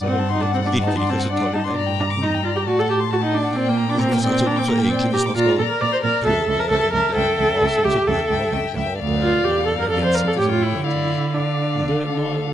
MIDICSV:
0, 0, Header, 1, 5, 480
1, 0, Start_track
1, 0, Key_signature, -2, "minor"
1, 0, Tempo, 449775
1, 1892, Time_signature, 4, 2, 24, 8
1, 5718, Key_signature, -1, "minor"
1, 7162, Tempo, 456274
1, 10522, Tempo, 477327
1, 13157, End_track
2, 0, Start_track
2, 0, Title_t, "Violin"
2, 0, Program_c, 0, 40
2, 0, Note_on_c, 0, 78, 43
2, 1862, Note_off_c, 0, 78, 0
2, 1883, Note_on_c, 0, 82, 38
2, 2850, Note_on_c, 0, 81, 38
2, 2866, Note_off_c, 0, 82, 0
2, 3801, Note_off_c, 0, 81, 0
2, 3822, Note_on_c, 0, 79, 47
2, 5692, Note_off_c, 0, 79, 0
2, 5736, Note_on_c, 0, 82, 48
2, 5956, Note_off_c, 0, 82, 0
2, 5962, Note_on_c, 0, 82, 39
2, 6189, Note_off_c, 0, 82, 0
2, 6196, Note_on_c, 0, 82, 41
2, 6435, Note_off_c, 0, 82, 0
2, 6443, Note_on_c, 0, 82, 40
2, 6666, Note_off_c, 0, 82, 0
2, 6672, Note_on_c, 0, 81, 44
2, 6912, Note_off_c, 0, 81, 0
2, 6927, Note_on_c, 0, 81, 43
2, 7159, Note_off_c, 0, 81, 0
2, 7166, Note_on_c, 0, 81, 47
2, 7398, Note_off_c, 0, 81, 0
2, 7416, Note_on_c, 0, 81, 40
2, 7634, Note_off_c, 0, 81, 0
2, 7640, Note_on_c, 0, 79, 51
2, 7874, Note_off_c, 0, 79, 0
2, 7881, Note_on_c, 0, 79, 42
2, 8106, Note_off_c, 0, 79, 0
2, 8112, Note_on_c, 0, 79, 42
2, 8337, Note_off_c, 0, 79, 0
2, 8343, Note_on_c, 0, 79, 39
2, 8588, Note_off_c, 0, 79, 0
2, 8596, Note_on_c, 0, 79, 43
2, 8831, Note_off_c, 0, 79, 0
2, 8837, Note_on_c, 0, 79, 46
2, 9069, Note_off_c, 0, 79, 0
2, 9075, Note_on_c, 0, 79, 45
2, 9315, Note_off_c, 0, 79, 0
2, 9323, Note_on_c, 0, 79, 45
2, 9560, Note_off_c, 0, 79, 0
2, 9571, Note_on_c, 0, 77, 51
2, 10484, Note_off_c, 0, 77, 0
2, 10534, Note_on_c, 0, 77, 42
2, 11001, Note_on_c, 0, 79, 46
2, 11016, Note_off_c, 0, 77, 0
2, 11466, Note_on_c, 0, 77, 40
2, 11481, Note_off_c, 0, 79, 0
2, 11948, Note_off_c, 0, 77, 0
2, 11954, Note_on_c, 0, 77, 41
2, 13157, Note_off_c, 0, 77, 0
2, 13157, End_track
3, 0, Start_track
3, 0, Title_t, "Violin"
3, 0, Program_c, 1, 40
3, 79, Note_on_c, 1, 78, 33
3, 202, Note_on_c, 1, 81, 35
3, 218, Note_off_c, 1, 78, 0
3, 309, Note_on_c, 1, 84, 38
3, 325, Note_off_c, 1, 81, 0
3, 435, Note_on_c, 1, 81, 35
3, 451, Note_off_c, 1, 84, 0
3, 552, Note_on_c, 1, 78, 35
3, 568, Note_off_c, 1, 81, 0
3, 674, Note_on_c, 1, 74, 38
3, 690, Note_off_c, 1, 78, 0
3, 804, Note_on_c, 1, 78, 37
3, 820, Note_off_c, 1, 74, 0
3, 901, Note_off_c, 1, 78, 0
3, 908, Note_on_c, 1, 81, 41
3, 1029, Note_on_c, 1, 84, 39
3, 1045, Note_off_c, 1, 81, 0
3, 1164, Note_on_c, 1, 81, 39
3, 1180, Note_off_c, 1, 84, 0
3, 1280, Note_on_c, 1, 78, 38
3, 1296, Note_off_c, 1, 81, 0
3, 1392, Note_on_c, 1, 74, 35
3, 1408, Note_off_c, 1, 78, 0
3, 1502, Note_on_c, 1, 78, 37
3, 1518, Note_off_c, 1, 74, 0
3, 1635, Note_on_c, 1, 81, 35
3, 1651, Note_off_c, 1, 78, 0
3, 1749, Note_on_c, 1, 84, 38
3, 1765, Note_off_c, 1, 81, 0
3, 1876, Note_off_c, 1, 84, 0
3, 1882, Note_on_c, 1, 74, 40
3, 1993, Note_on_c, 1, 79, 35
3, 2009, Note_off_c, 1, 74, 0
3, 2137, Note_on_c, 1, 82, 37
3, 2153, Note_off_c, 1, 79, 0
3, 2243, Note_on_c, 1, 86, 40
3, 2259, Note_off_c, 1, 82, 0
3, 2381, Note_on_c, 1, 82, 39
3, 2397, Note_off_c, 1, 86, 0
3, 2502, Note_on_c, 1, 79, 35
3, 2518, Note_off_c, 1, 82, 0
3, 2605, Note_on_c, 1, 74, 38
3, 2621, Note_off_c, 1, 79, 0
3, 2729, Note_on_c, 1, 79, 36
3, 2745, Note_off_c, 1, 74, 0
3, 2826, Note_off_c, 1, 79, 0
3, 2833, Note_on_c, 1, 74, 40
3, 2954, Note_on_c, 1, 78, 40
3, 2970, Note_off_c, 1, 74, 0
3, 3083, Note_on_c, 1, 81, 38
3, 3099, Note_off_c, 1, 78, 0
3, 3198, Note_on_c, 1, 84, 37
3, 3214, Note_off_c, 1, 81, 0
3, 3312, Note_on_c, 1, 81, 40
3, 3328, Note_off_c, 1, 84, 0
3, 3429, Note_on_c, 1, 78, 36
3, 3445, Note_off_c, 1, 81, 0
3, 3532, Note_on_c, 1, 74, 40
3, 3548, Note_off_c, 1, 78, 0
3, 3668, Note_on_c, 1, 78, 37
3, 3684, Note_off_c, 1, 74, 0
3, 3789, Note_off_c, 1, 78, 0
3, 3796, Note_on_c, 1, 74, 45
3, 3912, Note_on_c, 1, 79, 37
3, 3928, Note_off_c, 1, 74, 0
3, 4025, Note_on_c, 1, 82, 37
3, 4041, Note_off_c, 1, 79, 0
3, 4156, Note_on_c, 1, 86, 39
3, 4172, Note_off_c, 1, 82, 0
3, 4261, Note_on_c, 1, 82, 41
3, 4277, Note_off_c, 1, 86, 0
3, 4404, Note_on_c, 1, 79, 39
3, 4420, Note_off_c, 1, 82, 0
3, 4522, Note_on_c, 1, 74, 43
3, 4538, Note_off_c, 1, 79, 0
3, 4636, Note_on_c, 1, 79, 40
3, 4652, Note_off_c, 1, 74, 0
3, 4741, Note_off_c, 1, 79, 0
3, 4747, Note_on_c, 1, 82, 48
3, 4873, Note_on_c, 1, 86, 46
3, 4889, Note_off_c, 1, 82, 0
3, 5001, Note_on_c, 1, 82, 43
3, 5017, Note_off_c, 1, 86, 0
3, 5111, Note_on_c, 1, 79, 43
3, 5127, Note_off_c, 1, 82, 0
3, 5242, Note_on_c, 1, 74, 41
3, 5258, Note_off_c, 1, 79, 0
3, 5369, Note_on_c, 1, 79, 36
3, 5385, Note_off_c, 1, 74, 0
3, 5480, Note_on_c, 1, 82, 41
3, 5496, Note_off_c, 1, 79, 0
3, 5614, Note_on_c, 1, 86, 44
3, 5630, Note_off_c, 1, 82, 0
3, 5720, Note_off_c, 1, 86, 0
3, 5726, Note_on_c, 1, 74, 45
3, 5961, Note_off_c, 1, 74, 0
3, 5972, Note_on_c, 1, 74, 39
3, 6204, Note_off_c, 1, 74, 0
3, 6219, Note_on_c, 1, 74, 42
3, 6430, Note_off_c, 1, 74, 0
3, 6436, Note_on_c, 1, 74, 43
3, 6674, Note_off_c, 1, 74, 0
3, 6688, Note_on_c, 1, 76, 46
3, 6920, Note_off_c, 1, 76, 0
3, 6940, Note_on_c, 1, 76, 42
3, 7150, Note_off_c, 1, 76, 0
3, 7156, Note_on_c, 1, 76, 40
3, 7381, Note_off_c, 1, 76, 0
3, 7387, Note_on_c, 1, 76, 44
3, 7612, Note_off_c, 1, 76, 0
3, 7618, Note_on_c, 1, 76, 49
3, 7866, Note_off_c, 1, 76, 0
3, 7871, Note_on_c, 1, 76, 46
3, 8112, Note_off_c, 1, 76, 0
3, 8124, Note_on_c, 1, 76, 44
3, 8351, Note_off_c, 1, 76, 0
3, 8357, Note_on_c, 1, 76, 42
3, 8595, Note_off_c, 1, 76, 0
3, 8603, Note_on_c, 1, 76, 51
3, 8831, Note_off_c, 1, 76, 0
3, 8837, Note_on_c, 1, 76, 44
3, 9074, Note_off_c, 1, 76, 0
3, 9081, Note_on_c, 1, 76, 42
3, 9318, Note_off_c, 1, 76, 0
3, 9327, Note_on_c, 1, 76, 41
3, 9558, Note_off_c, 1, 76, 0
3, 9564, Note_on_c, 1, 74, 46
3, 10481, Note_off_c, 1, 74, 0
3, 10523, Note_on_c, 1, 74, 46
3, 10979, Note_on_c, 1, 73, 42
3, 10994, Note_off_c, 1, 74, 0
3, 11466, Note_off_c, 1, 73, 0
3, 11481, Note_on_c, 1, 74, 41
3, 11950, Note_off_c, 1, 74, 0
3, 11956, Note_on_c, 1, 74, 42
3, 12665, Note_off_c, 1, 74, 0
3, 12691, Note_on_c, 1, 69, 52
3, 13134, Note_off_c, 1, 69, 0
3, 13157, End_track
4, 0, Start_track
4, 0, Title_t, "Viola"
4, 0, Program_c, 2, 41
4, 77, Note_on_c, 2, 60, 44
4, 321, Note_off_c, 2, 60, 0
4, 343, Note_on_c, 2, 63, 47
4, 444, Note_on_c, 2, 62, 47
4, 460, Note_off_c, 2, 63, 0
4, 569, Note_off_c, 2, 62, 0
4, 579, Note_on_c, 2, 60, 44
4, 626, Note_off_c, 2, 60, 0
4, 701, Note_on_c, 2, 62, 52
4, 787, Note_off_c, 2, 62, 0
4, 930, Note_on_c, 2, 63, 53
4, 979, Note_off_c, 2, 63, 0
4, 1048, Note_on_c, 2, 62, 45
4, 1174, Note_on_c, 2, 60, 46
4, 1190, Note_off_c, 2, 62, 0
4, 1401, Note_off_c, 2, 60, 0
4, 1407, Note_on_c, 2, 62, 53
4, 1645, Note_off_c, 2, 62, 0
4, 1653, Note_on_c, 2, 63, 43
4, 1701, Note_off_c, 2, 63, 0
4, 1786, Note_on_c, 2, 62, 41
4, 1896, Note_off_c, 2, 62, 0
4, 2135, Note_on_c, 2, 62, 47
4, 2221, Note_off_c, 2, 62, 0
4, 2371, Note_on_c, 2, 63, 55
4, 2600, Note_off_c, 2, 63, 0
4, 2607, Note_on_c, 2, 65, 52
4, 2654, Note_off_c, 2, 65, 0
4, 2731, Note_on_c, 2, 67, 51
4, 2777, Note_off_c, 2, 67, 0
4, 2849, Note_on_c, 2, 66, 57
4, 2983, Note_on_c, 2, 69, 52
4, 2999, Note_off_c, 2, 66, 0
4, 3093, Note_off_c, 2, 69, 0
4, 3098, Note_on_c, 2, 67, 53
4, 3183, Note_off_c, 2, 67, 0
4, 3338, Note_on_c, 2, 66, 56
4, 3383, Note_off_c, 2, 66, 0
4, 3454, Note_on_c, 2, 63, 54
4, 3571, Note_on_c, 2, 62, 47
4, 3587, Note_off_c, 2, 63, 0
4, 3799, Note_on_c, 2, 60, 56
4, 3815, Note_off_c, 2, 62, 0
4, 3932, Note_on_c, 2, 58, 51
4, 3948, Note_off_c, 2, 60, 0
4, 4162, Note_off_c, 2, 58, 0
4, 4169, Note_on_c, 2, 62, 53
4, 4271, Note_off_c, 2, 62, 0
4, 4278, Note_on_c, 2, 60, 54
4, 4403, Note_on_c, 2, 58, 49
4, 4419, Note_off_c, 2, 60, 0
4, 4507, Note_off_c, 2, 58, 0
4, 4513, Note_on_c, 2, 60, 59
4, 4759, Note_on_c, 2, 62, 62
4, 4775, Note_off_c, 2, 60, 0
4, 4893, Note_on_c, 2, 60, 51
4, 4909, Note_off_c, 2, 62, 0
4, 4995, Note_off_c, 2, 60, 0
4, 5001, Note_on_c, 2, 58, 53
4, 5223, Note_on_c, 2, 60, 57
4, 5239, Note_off_c, 2, 58, 0
4, 5469, Note_off_c, 2, 60, 0
4, 5474, Note_on_c, 2, 67, 57
4, 5559, Note_off_c, 2, 67, 0
4, 5708, Note_on_c, 2, 65, 64
4, 5951, Note_off_c, 2, 65, 0
4, 5965, Note_on_c, 2, 69, 59
4, 6012, Note_off_c, 2, 69, 0
4, 6079, Note_on_c, 2, 70, 58
4, 6199, Note_on_c, 2, 74, 68
4, 6215, Note_off_c, 2, 70, 0
4, 6316, Note_off_c, 2, 74, 0
4, 6323, Note_on_c, 2, 72, 55
4, 6371, Note_off_c, 2, 72, 0
4, 6430, Note_on_c, 2, 70, 60
4, 6656, Note_off_c, 2, 70, 0
4, 6663, Note_on_c, 2, 69, 61
4, 6907, Note_off_c, 2, 69, 0
4, 6912, Note_on_c, 2, 69, 66
4, 7037, Note_on_c, 2, 70, 65
4, 7053, Note_off_c, 2, 69, 0
4, 7141, Note_off_c, 2, 70, 0
4, 7148, Note_on_c, 2, 69, 70
4, 7258, Note_off_c, 2, 69, 0
4, 7264, Note_on_c, 2, 69, 67
4, 7380, Note_off_c, 2, 69, 0
4, 7387, Note_on_c, 2, 70, 69
4, 7618, Note_off_c, 2, 70, 0
4, 7624, Note_on_c, 2, 69, 71
4, 8358, Note_on_c, 2, 67, 67
4, 8374, Note_off_c, 2, 69, 0
4, 8595, Note_on_c, 2, 69, 63
4, 8610, Note_off_c, 2, 67, 0
4, 9077, Note_off_c, 2, 69, 0
4, 9798, Note_on_c, 2, 65, 60
4, 10038, Note_on_c, 2, 67, 65
4, 10054, Note_off_c, 2, 65, 0
4, 10265, Note_off_c, 2, 67, 0
4, 10271, Note_on_c, 2, 69, 57
4, 10394, Note_off_c, 2, 69, 0
4, 10409, Note_on_c, 2, 70, 60
4, 10513, Note_off_c, 2, 70, 0
4, 10519, Note_on_c, 2, 69, 61
4, 10635, Note_off_c, 2, 69, 0
4, 10656, Note_on_c, 2, 72, 57
4, 10764, Note_on_c, 2, 70, 46
4, 10779, Note_off_c, 2, 72, 0
4, 10878, Note_off_c, 2, 70, 0
4, 10892, Note_on_c, 2, 69, 62
4, 10936, Note_off_c, 2, 69, 0
4, 11004, Note_on_c, 2, 67, 61
4, 11115, Note_off_c, 2, 67, 0
4, 11134, Note_on_c, 2, 65, 53
4, 11246, Note_on_c, 2, 64, 49
4, 11261, Note_off_c, 2, 65, 0
4, 11472, Note_off_c, 2, 64, 0
4, 11478, Note_on_c, 2, 64, 56
4, 11964, Note_on_c, 2, 62, 45
4, 11979, Note_off_c, 2, 64, 0
4, 12924, Note_off_c, 2, 62, 0
4, 13157, End_track
5, 0, Start_track
5, 0, Title_t, "Cello"
5, 0, Program_c, 3, 42
5, 0, Note_on_c, 3, 43, 42
5, 1852, Note_off_c, 3, 43, 0
5, 1888, Note_on_c, 3, 43, 44
5, 2843, Note_on_c, 3, 45, 42
5, 2859, Note_off_c, 3, 43, 0
5, 3798, Note_off_c, 3, 45, 0
5, 3808, Note_on_c, 3, 46, 45
5, 5685, Note_off_c, 3, 46, 0
5, 5723, Note_on_c, 3, 46, 48
5, 5808, Note_off_c, 3, 46, 0
5, 5963, Note_on_c, 3, 46, 50
5, 6049, Note_off_c, 3, 46, 0
5, 6202, Note_on_c, 3, 46, 45
5, 6287, Note_off_c, 3, 46, 0
5, 6441, Note_on_c, 3, 46, 46
5, 6527, Note_off_c, 3, 46, 0
5, 6678, Note_on_c, 3, 37, 53
5, 6764, Note_off_c, 3, 37, 0
5, 6911, Note_on_c, 3, 37, 48
5, 6996, Note_off_c, 3, 37, 0
5, 7165, Note_on_c, 3, 37, 50
5, 7249, Note_off_c, 3, 37, 0
5, 7394, Note_on_c, 3, 37, 46
5, 7479, Note_off_c, 3, 37, 0
5, 7642, Note_on_c, 3, 37, 51
5, 7726, Note_off_c, 3, 37, 0
5, 7875, Note_on_c, 3, 37, 51
5, 7959, Note_off_c, 3, 37, 0
5, 8120, Note_on_c, 3, 37, 50
5, 8205, Note_off_c, 3, 37, 0
5, 8356, Note_on_c, 3, 37, 50
5, 8440, Note_off_c, 3, 37, 0
5, 8596, Note_on_c, 3, 37, 56
5, 8680, Note_off_c, 3, 37, 0
5, 8834, Note_on_c, 3, 37, 46
5, 8918, Note_off_c, 3, 37, 0
5, 9072, Note_on_c, 3, 37, 47
5, 9156, Note_off_c, 3, 37, 0
5, 9316, Note_on_c, 3, 37, 46
5, 9400, Note_off_c, 3, 37, 0
5, 9557, Note_on_c, 3, 38, 52
5, 10006, Note_off_c, 3, 38, 0
5, 10033, Note_on_c, 3, 40, 44
5, 10508, Note_off_c, 3, 40, 0
5, 10516, Note_on_c, 3, 41, 48
5, 10980, Note_off_c, 3, 41, 0
5, 10991, Note_on_c, 3, 45, 46
5, 11457, Note_off_c, 3, 45, 0
5, 11463, Note_on_c, 3, 50, 41
5, 13152, Note_off_c, 3, 50, 0
5, 13157, End_track
0, 0, End_of_file